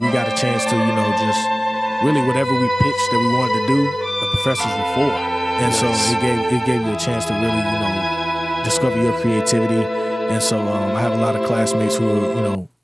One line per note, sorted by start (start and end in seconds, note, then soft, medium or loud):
0.05 2.29 A2 medium
0.05 2.25 C5 soft
0.05 1.19 D5 medium
0.10 0.67 G5 medium
0.65 2.34 A5 medium
1.19 1.75 C5 soft
1.74 3.42 B4 medium
2.29 4.59 G2 soft
2.29 4.55 B4 soft
2.29 4.03 B5 medium
3.43 4.02 A4 soft
4.01 5.70 B4 soft
4.01 4.61 D6 medium
4.57 6.85 F2 soft
4.57 6.82 A4 medium
4.57 5.18 F5 medium
5.16 6.89 G5 medium
5.69 6.29 C5 soft
6.27 6.83 A4 soft
6.84 9.29 E2 soft
6.84 9.24 E4 soft
6.84 7.44 G#4 soft
6.84 8.68 G#5 medium
7.43 9.27 B4 soft
8.66 9.28 B4 soft
9.27 12.55 A2 soft
9.27 12.55 E4 soft
9.27 10.39 A4 soft
9.27 10.55 B4 soft
10.53 11.16 F4 soft
10.53 12.55 C5 soft
11.15 12.55 G4 soft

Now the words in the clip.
we got a chance to you know just really whatever we pitched that we wanted to do, the professors were for, and Nice. so it gave it gave you a chance to really you know discover your creativity. And so um, I have a lot of classmates who are you know